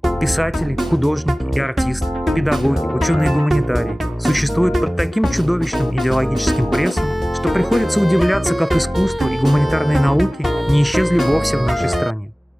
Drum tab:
HH |x-x-x-x-x-x-x-|x-x-x-x-x-x-x-|x-x-x-x-x-x-x-|--------------|
SD |----o-o-------|------o---o-o-|------o-------|oo-oo-oo-oo-oo|
BD |o-o-o-----o-o-|o-o-o---o-o-o-|o-o-o-----o-o-|o---------o---|

HH |x-x-x-x-x-x-x-|x-x-x-x-x-x-x-|x-x-x-x-x-x-x-|
SD |------o-o-----|--o---o-------|------o-------|
BD |o-o-o-----o-o-|o-o-o---o-o-o-|o-o-o-----o-o-|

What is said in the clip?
Писатели, художники и артисты, педагоги, ученые-гуманитарии существуют под таким чудовищным идеологическим прессом, что приходится удивляться, как искусство и гуманитарные науки не исчезли вовсе в нашей стране.